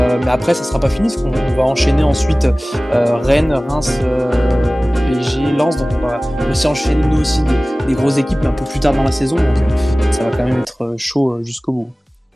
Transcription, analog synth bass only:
0.71 0.82 F1 medium
0.85 0.99 F1 medium
1.16 1.31 F1 medium
1.34 1.45 F1 medium
1.79 2.54 C2 medium
3.24 3.35 F1 medium
3.38 3.52 D#1 medium
3.69 3.83 D#1 medium
3.87 3.98 D#1 medium
4.32 5.07 A#1 medium
5.76 5.87 D#1 loud
5.90 6.04 D#1 medium
6.22 6.36 D#1 medium
6.40 6.50 D#1 medium
6.85 7.60 A#1 medium
8.29 8.40 F1 loud
8.43 8.57 F1 loud
8.75 8.89 F1 medium
8.92 9.03 F1 medium
9.38 10.13 C2 medium

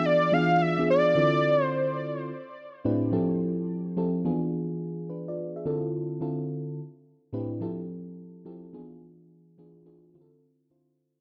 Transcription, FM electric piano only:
0.00 0.24 E3 medium
0.00 0.25 B3 medium
0.00 0.25 D4 medium
0.00 0.25 F4 medium
0.00 0.25 G#4 medium
0.32 0.64 E3 medium
0.32 0.65 B3 medium
0.32 0.65 D4 medium
0.32 0.65 F4 medium
0.32 0.65 G#4 medium
0.78 1.16 E3 medium
0.78 1.16 B3 medium
0.78 1.16 D4 medium
0.78 1.15 F4 medium
0.78 1.17 G#4 medium
1.15 2.07 D3 medium
1.15 2.07 C4 medium
1.15 2.07 E4 medium
1.15 2.08 F4 medium
1.15 2.08 A4 medium
2.85 3.08 A2 loud
2.85 3.08 C4 medium
2.85 3.08 D4 medium
2.85 3.08 E4 medium
2.85 3.08 G4 medium
2.85 3.08 B4 loud
3.12 3.83 F3 loud
3.12 3.83 C4 medium
3.12 3.83 E4 medium
3.12 3.83 G4 loud
3.12 3.83 A4 loud
3.96 4.24 F3 medium
3.96 4.25 C4 medium
3.96 4.25 E4 medium
3.96 4.25 G4 medium
3.96 4.25 A4 loud
4.25 4.95 E3 medium
4.25 4.96 B3 medium
4.25 4.96 D4 medium
4.25 4.96 F4 medium
4.25 4.96 G#4 loud
5.10 5.27 D4 medium
5.10 5.27 B4 medium
5.28 5.54 F4 medium
5.28 5.54 D5 medium
5.56 5.83 G#4 medium
5.56 5.82 E5 medium
5.65 6.11 D3 loud
5.65 6.12 C4 medium
5.65 6.12 E4 medium
5.65 6.12 F4 medium
5.65 6.12 A4 loud
6.21 6.77 D3 loud
6.21 6.77 C4 medium
6.21 6.77 E4 medium
6.21 6.77 F4 medium
6.21 6.77 A4 loud
7.33 7.56 A2 loud
7.33 7.56 C4 medium
7.33 7.56 D4 medium
7.33 7.56 E4 medium
7.33 7.56 G4 medium
7.33 7.57 B4 loud
7.61 8.32 F3 loud
7.61 8.32 C4 medium
7.61 8.32 E4 medium
7.61 8.32 G4 medium
7.61 8.32 A4 loud
8.45 8.73 F3 medium
8.45 8.73 C4 medium
8.45 8.73 E4 medium
8.45 8.73 G4 medium
8.45 8.74 A4 loud
8.73 9.44 E3 medium
8.73 9.44 B3 medium
8.73 9.44 D4 medium
8.73 9.44 F4 medium
8.73 9.45 G#4 loud
9.58 9.81 E3 loud
9.58 9.81 B3 medium
9.58 9.81 D4 loud
9.58 9.81 F4 medium
9.58 9.81 G#4 loud
9.85 10.08 E3 loud
9.85 10.09 B3 medium
9.85 10.09 D4 medium
9.85 10.09 F4 medium
9.85 10.09 G#4 loud
10.14 10.60 D3 loud
10.14 10.60 C4 medium
10.14 10.60 E4 medium
10.14 10.60 F4 medium
10.14 10.23 G4 medium
10.21 10.64 A4 loud
10.70 11.21 D3 medium
10.70 11.21 C4 medium
10.70 11.21 E4 medium
10.70 11.21 F4 medium
10.70 11.21 C5 medium

